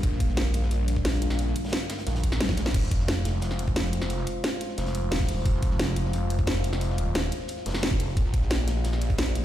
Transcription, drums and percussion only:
0.03 kick, closed hi-hat
0.12 snare
0.20 kick, closed hi-hat
0.28 snare
0.37 snare, closed hi-hat
0.54 closed hi-hat
0.62 snare
0.71 closed hi-hat
0.88 closed hi-hat
0.96 kick, snare
1.05 snare, closed hi-hat
1.14 closed hi-hat
1.22 snare, closed hi-hat
1.30 snare, closed hi-hat
1.39 closed hi-hat
1.48 snare
1.56 closed hi-hat
1.64 snare, closed hi-hat
1.68 snare, closed hi-hat
1.72 snare, closed hi-hat
1.90 snare, closed hi-hat
1.98 snare, closed hi-hat
2.07 snare, closed hi-hat
2.15 snare, closed hi-hat
2.24 kick, closed hi-hat
2.32 snare
2.40 snare, closed hi-hat, high tom
2.49 kick, snare, closed hi-hat
2.57 snare, closed hi-hat
2.65 snare, closed hi-hat
2.74 kick, closed hi-hat, crash
2.83 snare
2.91 kick, closed hi-hat
3.00 snare
3.08 snare, closed hi-hat
3.25 snare, closed hi-hat
3.34 snare
3.42 snare, closed hi-hat
3.51 snare
3.59 closed hi-hat
3.67 kick, closed hi-hat
3.76 snare, closed hi-hat
3.85 snare
3.93 closed hi-hat
4.02 snare
4.10 closed hi-hat
4.18 snare
4.27 closed hi-hat
4.44 snare, closed hi-hat
4.61 closed hi-hat
4.69 snare
4.78 snare, closed hi-hat
4.86 snare, closed hi-hat
4.95 closed hi-hat
5.11 snare, closed hi-hat
5.20 kick, snare, closed hi-hat
5.24 snare, closed hi-hat
5.28 closed hi-hat, open hi-hat
5.46 kick, closed hi-hat
5.54 snare
5.62 kick, closed hi-hat
5.71 snare
5.79 snare, closed hi-hat
5.96 closed hi-hat
6.05 snare
6.13 closed hi-hat
6.30 closed hi-hat
6.38 kick, closed hi-hat
6.47 snare, closed hi-hat
6.56 snare
6.64 closed hi-hat
6.73 snare
6.81 closed hi-hat
6.90 snare
6.98 closed hi-hat
7.15 snare, closed hi-hat
7.32 closed hi-hat
7.40 snare
7.48 closed hi-hat
7.57 snare
7.66 snare, closed hi-hat
7.69 snare, closed hi-hat
7.74 snare, closed hi-hat
7.78 snare, closed hi-hat
7.83 snare, closed hi-hat
7.91 kick, snare
8.00 closed hi-hat, open hi-hat
8.17 kick, closed hi-hat
8.25 snare
8.34 kick, closed hi-hat
8.42 snare
8.50 snare, closed hi-hat
8.67 snare, closed hi-hat
8.76 snare
8.84 snare, closed hi-hat
8.93 snare
9.01 closed hi-hat
9.10 kick, closed hi-hat
9.18 snare, closed hi-hat
9.27 snare
9.35 closed hi-hat

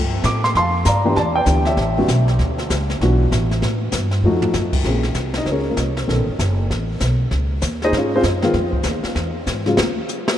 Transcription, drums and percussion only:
0.23 kick, snare, hi-hat pedal
0.44 snare
0.55 brush sweep, kick, snare
0.85 kick, snare, hi-hat pedal
1.16 brush sweep, kick, snare
1.46 kick, snare, hi-hat pedal
1.65 snare
1.77 brush sweep, kick, snare
2.08 kick, snare, hi-hat pedal
2.28 snare
2.39 brush sweep, kick, snare
2.58 snare
2.70 kick, snare, hi-hat pedal
2.90 snare
3.01 brush sweep, kick, snare
3.31 kick, snare, hi-hat pedal
3.51 snare
3.62 brush sweep, kick, snare
3.92 kick, snare, hi-hat pedal
4.11 snare
4.42 floor tom
4.53 snare, hi-hat pedal
4.73 kick, crash
4.84 brush sweep, kick, snare
5.03 snare
5.14 kick, snare, hi-hat pedal
5.34 snare
5.46 brush sweep, kick, snare
5.77 kick, snare, hi-hat pedal
5.97 snare
6.08 brush sweep, kick, snare
6.39 kick, snare, hi-hat pedal
6.70 brush sweep, kick, snare
7.00 kick, snare, hi-hat pedal
7.31 brush sweep, kick, snare
7.62 kick, snare, hi-hat pedal
7.82 snare
7.93 brush sweep, kick, snare
8.23 kick, snare, hi-hat pedal
8.42 snare
8.54 brush sweep, kick, snare
8.73 kick
8.83 snare, hi-hat pedal
9.04 snare
9.15 brush sweep, kick, snare
9.47 kick, snare, hi-hat pedal
9.66 snare
9.77 snare
10.09 hi-hat pedal
10.28 snare

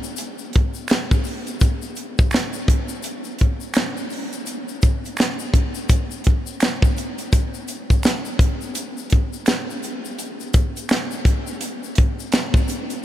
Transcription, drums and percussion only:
0.03 shaker
0.16 closed hi-hat, shaker
0.38 shaker
0.53 kick, closed hi-hat
0.74 shaker
0.88 finger snap, snare, closed hi-hat, shaker
1.11 kick, shaker
1.24 open hi-hat, shaker
1.47 closed hi-hat, shaker
1.60 kick, closed hi-hat, shaker
1.82 shaker
1.96 closed hi-hat, shaker
2.18 kick, shaker
2.31 finger snap, snare, shaker
2.35 closed hi-hat
2.53 shaker
2.68 kick, closed hi-hat
2.89 shaker
3.03 closed hi-hat, shaker
3.24 shaker
3.39 kick, closed hi-hat
3.61 shaker
3.74 finger snap, snare, closed hi-hat, shaker
3.97 shaker
4.10 open hi-hat, shaker
4.33 closed hi-hat, shaker
4.46 closed hi-hat, shaker
4.68 shaker
4.82 kick, closed hi-hat, shaker
5.05 closed hi-hat, shaker
5.17 finger snap, snare, shaker
5.21 closed hi-hat
5.39 shaker
5.54 kick, closed hi-hat
5.75 shaker
5.89 kick, closed hi-hat, shaker
6.11 shaker
6.24 kick, closed hi-hat
6.47 shaker
6.60 finger snap, snare, closed hi-hat, shaker
6.82 kick, shaker
6.97 closed hi-hat, shaker
7.18 closed hi-hat, shaker
7.33 kick, closed hi-hat, shaker
7.54 shaker
7.68 closed hi-hat, shaker
7.90 kick, closed hi-hat, shaker
8.03 finger snap, snare, closed hi-hat, shaker
8.25 shaker
8.39 kick, closed hi-hat
8.61 shaker
8.75 closed hi-hat, shaker
8.97 shaker
9.10 kick, closed hi-hat
9.33 shaker
9.46 finger snap, snare, closed hi-hat, shaker
9.70 shaker
9.83 closed hi-hat, shaker
10.05 shaker
10.19 closed hi-hat, shaker
10.40 shaker
10.53 kick, closed hi-hat, shaker
10.77 closed hi-hat, shaker
10.89 finger snap, snare, closed hi-hat, shaker
11.11 shaker
11.25 kick, closed hi-hat
11.47 shaker
11.61 closed hi-hat, shaker
11.83 shaker
11.95 kick, closed hi-hat
12.20 shaker
12.32 finger snap, snare, closed hi-hat, shaker
12.54 kick, shaker
12.68 closed hi-hat, shaker
12.90 closed hi-hat, shaker

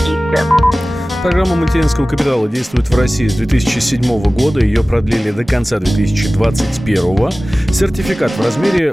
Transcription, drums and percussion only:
0.36 closed hi-hat
0.59 kick
0.72 snare, closed hi-hat
1.09 closed hi-hat
1.32 kick
1.45 closed hi-hat
1.68 kick
1.82 kick, closed hi-hat
2.18 snare, closed hi-hat
2.55 snare, closed hi-hat
2.77 kick
2.92 kick, closed hi-hat
3.29 closed hi-hat
3.51 kick
3.65 snare, closed hi-hat
4.03 closed hi-hat
4.25 kick
4.39 closed hi-hat
4.61 kick
4.76 kick, closed hi-hat
5.11 snare, closed hi-hat
5.48 kick, closed hi-hat
5.86 closed hi-hat
6.22 closed hi-hat
6.44 kick
6.58 snare, closed hi-hat
6.96 closed hi-hat
7.17 kick
7.31 closed hi-hat
7.53 kick
7.68 kick, closed hi-hat
8.05 snare
8.27 snare
8.42 snare
8.63 snare

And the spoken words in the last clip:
действия. Программа материнского капитала действует в России с 2007 года. Ее продлили до конца 2021. Сертификат в размере